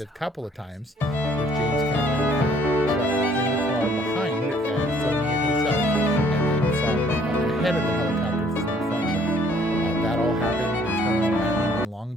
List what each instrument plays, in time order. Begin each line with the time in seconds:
1.00 grand piano D2, cello A3, viola A4, violin D5
1.13 violin E5
1.24 grand piano D4 A4 D5
1.37 violin D5
1.49 violin F#5
1.72 grand piano D4 A4 D5
1.94 grand piano D2, cello B3, viola G#4, violin F5
2.06 violin E5
2.18 grand piano D4 G#4 B4
2.31 violin D5
2.41 grand piano D2, cello A3, viola F#4, violin A4
2.64 grand piano D4 F#4 A4
2.87 grand piano G2, cello B3, viola G4, violin D5
3.00 violin E5
3.11 grand piano D4 G4 B4
3.23 violin F#5
3.34 violin G5
3.46 violin E5
3.58 grand piano D4 G4 B4
3.69 violin D5
3.81 grand piano A2, cello A3, viola E4, violin C#5
4.06 grand piano A3 E4 A4
4.30 cello C#4
4.41 cello D4, violin B4
4.51 grand piano A3 E4 A4, violin D5
4.64 cello C#4, violin C#5
4.76 grand piano D2, viola D4, violin D5
4.88 violin E5
5.00 grand piano A3 D4 A4
5.12 violin D5
5.24 violin F#5
5.47 grand piano A3 D4 A4
5.70 grand piano D2, cello G#3, viola B3, violin F5
5.83 violin E5
5.94 grand piano B3 D4 G#4
6.06 violin D5
6.17 grand piano D2, cello F#3, viola A3, violin A4
6.40 grand piano A3 D4 F#4
6.62 grand piano D2, cello F#3, viola A3, violin B4
6.74 violin C#5
6.86 cello G#3, grand piano A3 B3 F#4
6.97 violin B4
7.08 grand piano D#2, cello A3, viola B3, violin D#5
7.33 grand piano A3 B3 F#4, violin B4
7.58 grand piano E2, cello A3, viola C#4, violin E5
7.83 grand piano A3 C#4 E4
8.07 grand piano E2, cello G#3, viola B3
8.32 grand piano G#3 B3 E4
8.56 grand piano A2, cello A3, viola C#4, violin C#5
8.67 violin D5
8.80 grand piano C#4 E4
8.90 violin E5
9.02 grand piano E2, cello G#3, viola D4, violin F#5
9.14 violin E5
9.26 grand piano D4 E4
9.37 violin D5
9.49 grand piano A1, cello A3, viola E4, violin C#5
9.72 grand piano E2
9.94 cello A3, grand piano C#4 E4, viola E4
10.18 grand piano A3, cello C#4
10.41 grand piano B1, cello A3, viola F#4, violin D5
10.53 violin E5
10.64 grand piano F#4 B4
10.74 violin F#5
10.86 grand piano F#2, cello G#3, viola E4, violin G#5
10.98 violin F#5
11.10 grand piano E4 C#5
11.22 violin E5
11.32 grand piano B1, cello F#3, viola D4, violin D5
11.55 grand piano F#2, cello A3
11.78 cello B3, viola D4, grand piano F#4 B4